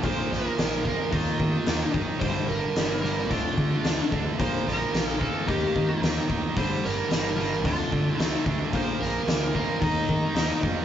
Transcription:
0.03 A#1 A#2 D3 F3 A#3 C5, kick, open hi-hat
0.31 A#1 A#2 D3 A#4, snare
0.58 A#1 A#2 D3 F3 A#3, snare, open hi-hat
0.85 A#2 D3 F3 A#3 A#4, kick
1.12 D#2 D#3 A#3 D#4 F4, kick, open hi-hat
1.39 D#3 A#3, kick
1.66 D#2 D#3 A#3 D#4, snare, open hi-hat
1.94 F#2 D#3 A#3 D#4, kick
2.20 G1 G2 D3 C5, kick, open hi-hat
2.25 G3
2.47 G1 G2 D3 A#4
2.75 G1 G2 D3 G3, snare, open hi-hat
3.01 G2 D3 A#4, snare
3.06 G3
3.27 D2 D3 C4 F4, kick, open hi-hat
3.31 A3 D4
3.57 D3 A3, kick
3.84 D2 D3 A3 D4, snare, open hi-hat
4.12 D2 D3 A3 D4, kick
4.39 A#1 A#2 D3 F3 A#3 C5, kick, open hi-hat
4.65 A#1 A#2 D3 A#4, snare
4.93 A#1 A#2 D3 F3 A#3, snare, open hi-hat
5.08 A4
5.19 A#2 D3 F3 A#3 A4, kick
5.47 D#2 D#3 A#3 D#4 G4, kick, open hi-hat
5.75 D#3 A#3, kick
6.01 D#2 D#3 A#3 D#4, snare, open hi-hat
6.28 D#2 D#3 A#3 D#4, kick
6.56 G1 G2 D3 G3 C5, kick, open hi-hat
6.82 G1 G2 D3 A#4, snare
7.09 G1 G2 D3 G3 A#4, snare, open hi-hat
7.36 G2 D3 G3 A#4, snare
7.64 D2 D3 A3 C4 D4 F4, kick, open hi-hat
7.91 D3 A3, kick
8.18 D2 D3 A3 D4 D#4, snare, open hi-hat
8.45 D2 D3 A3 D4, kick
8.72 A#1 A#2 D3 F3 A#3, kick, open hi-hat
8.76 C5
8.99 A#1 A#2 D3 A#4, snare
9.27 D2 A#2 D3 F3 A#3, snare, open hi-hat
9.54 A#2 D3 F3 A#3 A#4, kick
9.80 D#2 D#3 A#3 D#4, kick, open hi-hat
10.09 D#3 A#3, kick
10.35 D#2 D#3 A#3 D#4, snare, open hi-hat
10.62 F2 D#3 A#3 D#4, kick

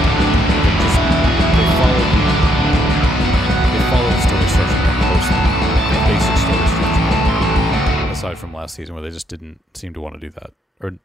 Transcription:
Already playing: D2 A2 D3 D4 D5
0.04 D1 D2 A2 D3, kick, crash
0.18 D1 D2 A2 D3, snare
0.33 D1 D2 A2 D3, kick, crash
0.48 D2 A2 D3, snare
0.63 E1 E2 B2 E3, kick, crash
0.78 E1 E2 B2 E3, snare
0.93 E1 E2 B2 E3 E4 E5, kick, crash
1.08 E1 E2 B2 E3, snare
1.23 E1 E2 B2 E3 G#4 G#5, kick, crash
1.39 E2 B2 E3 E4 E5, snare
1.53 E1 E2 B2 E3 F#4 F#5, kick, crash
1.67 E1 E2 B2 E3 E4 E5, snare
1.82 D1 D2 A2 D3 D4 D5, kick, crash
1.96 D1 D2 A2 D3, snare
2.13 D1 D2 A2 D3, kick, crash
2.28 D2 A2 D3, snare
2.43 D1 D2 A2 D3, kick, snare
2.57 D1 D2 A2 D3
2.73 D1 D2 A2 D3, kick, snare
2.88 D2 A2 D3, snare
3.03 B1 B2 F#3 B3, kick, crash
3.17 F#1, snare
3.25 F#5
3.33 B1 B2 F#3 B3 D5, kick, open hi-hat
3.43 D1 F#5
3.49 B2 F#3 B3, snare
3.56 F#5
3.64 B1 B2 F#3 B3 D5, kick, open hi-hat
3.77 B1 F#5, snare
3.87 F#5
3.94 B1 B2 F#3 B3 D5, kick, open hi-hat
4.07 F#1 B2 F#3 B3 F#5, snare
4.17 F#5
4.24 B1 B2 F#3 B3 D5, kick, open hi-hat
4.37 F#1 F#5, snare
4.47 D5
4.54 B1 B2 F#3 B3, kick, open hi-hat
4.68 D1 B2 F#3 B3, snare
4.84 B1 B2 F#3 B3, kick, open hi-hat
4.99 B1 A5, snare
5.14 B1 B2 F#3 B3 F#5, kick, open hi-hat
5.30 F#1 B2 F#3 B3 A5, snare
5.45 A1 A2 E3 A3 A5, kick, open hi-hat
5.59 E2 F#5, snare
5.75 A1 A2 E3 A3 A5, kick, open hi-hat
5.90 C#2 A2 E3 A3 A5, snare
6.05 A1 A2 E3 A3 F#5, kick, open hi-hat
6.20 A1 A5, snare
6.36 A1 A2 E3 A3 A5, kick, open hi-hat
6.50 E2 A2 E3 A3, snare
6.65 A1 A2 E3 A3, kick, open hi-hat
6.80 E2 A5, snare
6.95 A1 A2 E3 A3 G5, kick, open hi-hat
7.10 C#2 A2 E3 A3 A5, snare
7.25 A1 A2 E3 A3 C6, kick, open hi-hat
7.40 A1 A5, snare
7.56 A1 A2 E3 A3 G5, kick, open hi-hat
7.69 C#2 A2 E3 A3 F#5, snare
7.86 D1 D2 A2 D3 A3 F#4, kick, crash

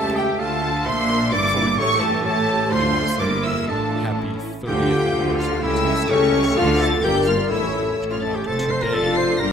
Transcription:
Already playing: C#2 A3 G4 A4 E5 A5
0.15 A3 G4 G5
0.39 D2 A3 F4 A4 F5 A5
0.62 A3 F4
0.85 A#1 A#2 A#3 D4 C5 E5 C6
1.09 A#3 D4
1.32 G1 G2 A#3 E4 D5 D6
1.55 A#3 E4
1.78 A1 A2 A3 G4 A4 C#5 C#6
2.01 A3 G4 A4 A5
2.25 A3 G4 A4 C#5 A5
2.48 A3 G4
2.71 D2 A3 F4 C5 C6
2.97 A3 F4
3.19 G1 G2 A#3 E4 A#4 D5 D6
3.44 A#3 E4 E5 E6
3.69 A1 A2 D4 F4 A4 A5
3.94 D4 F4
4.18 C#4 E4
4.43 C#4 E4
4.67 D2 D3 F3 A3 F4 G4 F5 G5 G6
4.80 A3 D4
4.92 F3 F4
5.04 A3 D4
5.15 D2 D3 F3 F4
5.28 A3 D4
5.39 F3 F4 F5 F6
5.52 A3 D4
5.62 C#2 C#3 G3 A3 E4 G4 A4 E5 G5 E6
5.75 A3 A4
5.87 G3 G4
5.98 A3 A4
6.09 C#2 C#3 G3 A3 C#4 G4 C#5 G5 C#6
6.22 A3 A4
6.34 G3 G4
6.46 A3 A4
6.56 D2 D3 A3 F4 A4 F5 F6
6.69 D4 F4
6.80 F4 A4 E5 A5 A6
6.92 D4 F4
7.03 G1 G2 A#3 G4 A#4 D5 G5 G6
7.16 D4 G4
7.26 A#3 F4 A#4 F5 F6
7.40 D4 G4
7.50 A1 A2 A3 E4 A4 C#5 E5 E6
7.63 C#4 C#5
7.76 E4 A4
7.88 C#4 C#5
7.99 A1 A2 E4 A4
8.10 C#4 F4 C#5 F5 F6
8.22 E4 A4 A5 A6
8.35 C#4 G4 C#5 G5 G6
8.45 F1 F2 A3 A4 C5 A5 A6
8.60 C4 C5
8.70 A3 A4 C5 C6 C7
8.82 C4 A#4 C5 A#5 A#6
8.93 F1 F2 F4 A4 D5 A5 A6
9.06 D4 F4
9.16 F4 A4 C5 C6 C7
9.29 D4 F4
9.39 G1 G2 G3 A#3 D4 G4 A#4 A#5 A#6

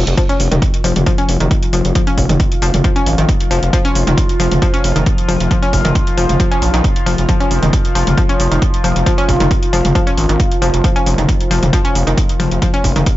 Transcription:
Already playing: F3 F4
0.07 F1, closed hi-hat
0.17 F3, kick, closed hi-hat
0.29 C#4, closed hi-hat
0.40 F1, open hi-hat
0.51 F1 D#3, closed hi-hat, mid tom
0.62 kick, closed hi-hat
0.74 closed hi-hat
0.84 F1 F3, open hi-hat
0.96 F1, closed hi-hat, mid tom
1.06 F3, kick, closed hi-hat
1.18 C#4, closed hi-hat
1.29 F1, open hi-hat
1.40 F1 D#3, closed hi-hat
1.51 kick, closed hi-hat
1.63 closed hi-hat
1.73 F1 F3, open hi-hat
1.85 F1, closed hi-hat
1.95 F3, kick, closed hi-hat
2.07 C#4, closed hi-hat
2.17 F1, kick, open hi-hat
2.29 F1 D#3, closed hi-hat, mid tom
2.40 kick, closed hi-hat
2.52 closed hi-hat
2.62 F1 F3, open hi-hat
2.74 F1, closed hi-hat, mid tom
2.84 F3, kick, closed hi-hat
2.96 C#4, closed hi-hat
3.06 G#1, open hi-hat
3.18 G#1 D#3, closed hi-hat
3.29 kick, closed hi-hat
3.40 closed hi-hat
3.51 F1 F3, open hi-hat
3.63 F1, closed hi-hat
3.73 F3, kick, closed hi-hat
3.85 C#4, closed hi-hat
3.95 F1, open hi-hat
4.07 F1 D#3, closed hi-hat, mid tom
4.17 kick, closed hi-hat
4.29 closed hi-hat
4.40 F1 F3, open hi-hat
4.52 F1, closed hi-hat, mid tom
4.62 F3, kick, closed hi-hat
4.74 C#4, closed hi-hat
4.84 F1, open hi-hat
4.96 F1 D#3, closed hi-hat
5.06 kick, closed hi-hat
5.18 closed hi-hat
5.28 F1 F3, open hi-hat
5.40 F1, closed hi-hat
5.51 F3, kick, closed hi-hat
5.62 C#4, closed hi-hat
5.73 F1, kick, open hi-hat
5.85 F1 D#3, closed hi-hat, mid tom
5.95 kick, closed hi-hat
6.07 closed hi-hat
6.17 F1 F3, open hi-hat
6.29 F1, closed hi-hat, mid tom
6.40 F3, kick, closed hi-hat
6.51 C#4, closed hi-hat
6.62 A#1, open hi-hat
6.74 A#1 D#3, closed hi-hat
6.84 kick, closed hi-hat
6.96 closed hi-hat
7.06 F1 F3, open hi-hat
7.18 F1, closed hi-hat
7.29 F3, kick, closed hi-hat
7.40 C#4, closed hi-hat
7.51 F1, open hi-hat
7.63 F1 D#3, closed hi-hat, mid tom
7.73 kick, closed hi-hat
7.85 closed hi-hat
7.95 F1 F3, open hi-hat
8.07 F1, closed hi-hat, mid tom
8.17 F3, kick, closed hi-hat
8.29 C#4, closed hi-hat
8.40 F1, open hi-hat
8.51 F1 D#3, closed hi-hat
8.62 kick, closed hi-hat
8.74 closed hi-hat
8.84 F1 F3, open hi-hat
8.96 F1, closed hi-hat
9.06 F3, kick, closed hi-hat
9.18 C#4, closed hi-hat
9.29 F1, kick, open hi-hat
9.40 F1 D#3, closed hi-hat, mid tom
9.51 kick, closed hi-hat
9.63 closed hi-hat
9.73 F1 F3, open hi-hat
9.85 F1, closed hi-hat, mid tom
9.95 F3, kick, closed hi-hat
10.07 C#4, closed hi-hat
10.17 G#1, open hi-hat
10.29 G#1 D#3, closed hi-hat
10.40 kick, closed hi-hat
10.52 closed hi-hat
10.62 F1 F3, open hi-hat
10.74 F1, closed hi-hat
10.84 F3, kick, closed hi-hat
10.96 C#4, closed hi-hat
11.06 F1, open hi-hat
11.18 F1 D#3, closed hi-hat, mid tom
11.29 kick, closed hi-hat
11.41 closed hi-hat
11.51 F1 F3, open hi-hat
11.62 F1, closed hi-hat, mid tom
11.73 F3, kick, closed hi-hat
11.85 C#4, closed hi-hat
11.95 F1, open hi-hat
12.07 F1 D#3, closed hi-hat
12.17 kick, closed hi-hat
12.29 closed hi-hat
12.40 F1 F3, open hi-hat, mid tom
12.51 F1, closed hi-hat
12.62 F3, kick, closed hi-hat
12.74 C#4, closed hi-hat
12.84 F1, kick, open hi-hat
12.96 F1 D#3, closed hi-hat, mid tom
13.06 kick, closed hi-hat

